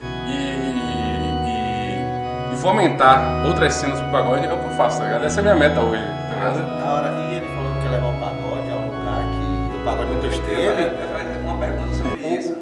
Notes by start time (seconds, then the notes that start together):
Already playing: B3 F#4 G#5
0.00 E3
0.73 D#2 D#3 B3 F#4 F#5
1.48 B2
1.85 C#5
2.23 C#3 D#5
2.97 D#2 D#3 B3 F#4 D#5
3.70 C#3
4.07 F#5
4.43 D#3
5.17 E2 E3 B3 E4 G#5
5.92 C#3
6.66 D#3 D#5
7.41 C#2 C#3 C#4 E4 C#5
8.16 B2
8.53 E5
8.91 A1 A2 C#4 F#4 C#5
9.68 B1 B2 E4 G#4 B4
10.47 B3
11.24 B1 B2 D#4 B4
12.03 E1 E2 G#3 B3 E4 G#4 C#5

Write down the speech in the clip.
e, e, e fomentar outras cenas pro pagode é o que eu faço, tá ligado? Essa é a minha meta hoje, tá ligado? Da hora. E ele falou que quer levar o pagode a um lugar que o pagode nunca Eu esteve. fazer- eu ia fazer uma pergunta sobre isso.